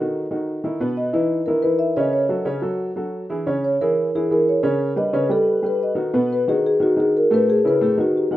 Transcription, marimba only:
Already playing: A4
0.97 D#5
1.14 B4
1.46 A#4
1.62 B4
1.79 E5
1.96 D#5
2.13 C#5
3.64 C#5
3.81 A#4
4.16 G#4
4.32 A#4
4.49 C#5
4.97 D#5
5.14 B4
5.32 A4
5.66 B4
5.83 D#5
6.33 B4
6.49 G#4
6.67 G#4
6.83 F#4
7.00 G#4
7.17 A#4
7.34 B4
7.50 G#4
7.67 B4
7.83 G#4
8.01 F#4
8.17 G4

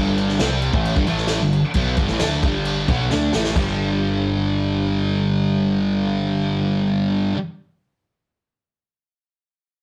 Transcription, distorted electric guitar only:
Already playing: G2 D3 G3
0.40 C3 G3 C4
0.74 A2 E3 A3
0.96 G2 D3
1.07 A2 E3 A3
1.41 G2 D3
1.75 B2 F#3 B3
1.97 G2 D3
2.08 A2 E3
2.21 D3 A3 D4
2.44 G2 D3 G3
2.89 B2 F#3 B3
3.12 D3 A3 D4
3.33 A2 E3 A3
3.54 G2 D3
3.58 G3

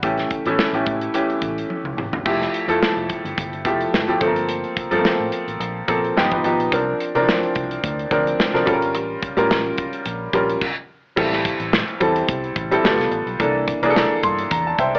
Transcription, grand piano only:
0.03 E3 A3 C#4 G4
0.46 E3 A3 C#4 E4
0.74 E3 A3 C#4 G4
1.14 E3 A3 C#4 G4
2.25 F3 A3 E4 G4
2.68 F3 A3 E4 A4
3.65 F3 A3 E4 G4
4.08 F3 A3 E4 G4
4.21 F3 A3 C4 A4
4.27 A#3
4.91 F3 A3 C4 A4
4.98 A#3
5.88 F3 A#3 C4 A4
6.17 F3 B3 D#4 G4
6.32 F3 B3 D#4 G4
6.44 F3 B3 D#4 G4
6.72 F3 C4 D4 A#4
7.15 E3 C4 D4 A#4
7.21 F3
8.11 F3 C4 D4 A#4
8.54 F3 C4 D4 A#4
8.65 G3 C#4 F4 A4
8.73 A#4
9.37 G3 C#4 F4 A#4
10.34 G3 C#4 F4 A#4
11.16 G3 C4 E4 A4
12.00 G3 C4 E4 A4
12.71 G3 C4 E4 A4
12.84 G3 B3 F4 A4
13.39 E3 A#3 D4 A4
13.83 E3 A#3 D4 G#4
13.90 A4
14.23 C6
14.51 A#5
14.67 A5
14.79 C5 E5 G5
14.95 A#4 D5

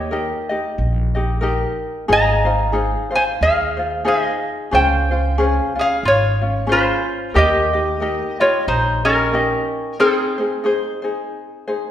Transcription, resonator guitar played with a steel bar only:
Already playing: G4 C#5
2.12 D#5 A#5
3.15 C5 G#5
3.42 G#4 F5
4.08 G#4 D#5
4.74 C5 G5
5.79 G#4 F5
6.05 F4 C#5
6.72 F4 C5
7.36 G4 D#5
8.41 F4 C#5
8.68 D#4 C5
9.05 C#4 A#4
10.00 C4 G#4

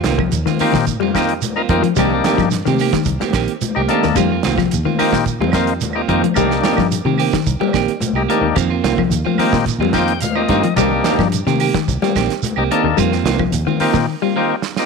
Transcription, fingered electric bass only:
0.05 C2
0.32 D#2
0.60 muted fingered electric bass stroke
0.73 A#2
1.01 F2
1.42 D#2
1.69 F2
1.96 C2
2.38 G2
2.67 C3
3.06 C2
3.33 A#1
3.63 muted fingered electric bass stroke
3.77 C2
4.05 D#2
4.15 F2
4.45 C2
4.73 D#2
5.01 muted fingered electric bass stroke
5.12 A#2
5.40 F2
5.83 D#2
6.08 F2
6.36 C2
6.78 G2
7.05 C3
7.47 C2
7.60 muted fingered electric bass stroke
7.74 A#1
8.00 muted fingered electric bass stroke
8.13 C2
8.41 D#2
8.56 F2
8.84 C2
9.10 D#2
9.38 muted fingered electric bass stroke
9.53 A#2
9.78 F2
10.21 D#2
10.49 G2
10.76 C2
11.19 G2
11.47 C3
11.88 C2
12.15 A#1
12.44 muted fingered electric bass stroke
12.57 C2
12.84 D#2
12.98 F2
13.24 C2
13.52 D#2
13.80 muted fingered electric bass stroke
13.94 A#2

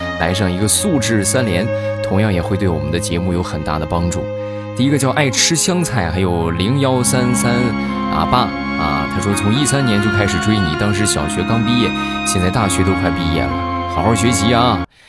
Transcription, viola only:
Already playing: C#4
0.77 D#4
1.28 D#4
2.82 D#4
4.37 D#4
4.87 C#4
5.38 G#3
6.42 C4
6.93 C#4
7.88 C4
8.37 C#4
9.32 D#4
9.56 F#4
9.80 F4
10.28 F#4
10.73 F4
11.20 D#4
12.59 C#4
13.50 C4
13.97 C#4

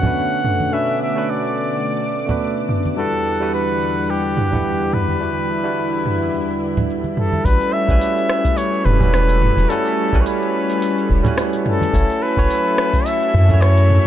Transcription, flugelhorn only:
Already playing: F#5
0.73 E5
1.02 E5
1.30 D5
2.98 A4
3.54 B4
4.10 G4
4.93 B4
7.18 A4
7.45 B4
7.73 E5
8.57 C#5
8.85 B4
9.69 A4
10.21 C#5
10.26 B4
11.67 A4
12.22 B4
13.06 E5
13.61 C#5

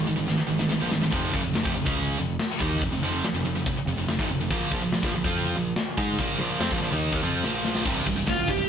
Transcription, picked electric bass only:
0.07 G#1
0.18 G#1
0.29 G#1
0.39 muted picked electric bass stroke
0.49 G#1
0.59 G#1
0.69 G#1
0.81 A#1
0.90 G#1
1.01 G#1
1.13 F1
1.34 F#1
1.44 F1
1.55 F1
1.65 F1
1.75 F1
1.86 C#2
2.17 F1
2.61 D#2
2.82 F1
2.91 F1
3.01 F1
3.33 F1
3.44 F1
3.54 F1
3.66 F1
3.75 muted picked electric bass stroke
3.85 F1
3.96 F1
4.07 F1
4.19 G#1
4.27 F1
4.38 F1
4.50 A#1
4.72 A#1
4.81 A#1
4.92 A#1
5.03 A#1
5.14 A#1
5.24 F2
5.56 A#1
5.98 G#2
6.19 A#1
6.39 A#1
6.60 F2
6.71 A#1
6.80 A#1
6.91 D#2
7.13 D#2
7.23 F2
7.44 A#1
7.86 C1
8.07 C1
8.28 C1
8.48 C1

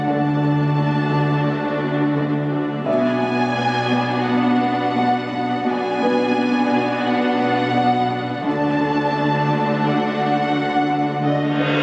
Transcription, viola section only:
0.08 A3 D4
2.87 B3 D4
5.66 B3 D4
8.45 A3 D4
11.24 D3 A3

